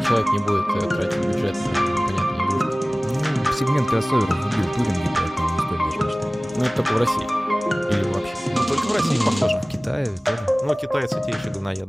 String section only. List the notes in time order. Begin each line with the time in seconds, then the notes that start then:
Already playing: G#3 C4 D#4
0.90 F4
2.60 C3 D#4 G4
6.01 G#3 C4
7.71 C4 F4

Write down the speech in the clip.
человек не будет э, тратить бюджет на непонятные игрушки. Ну, сегмент кроссоверов убил Туринги, поэтому не стоит даже мечтать. Но это только в России. Или вообще? Да только в России, Ну, похоже. В Китае тоже. Ну, китайцы те еще говноеды,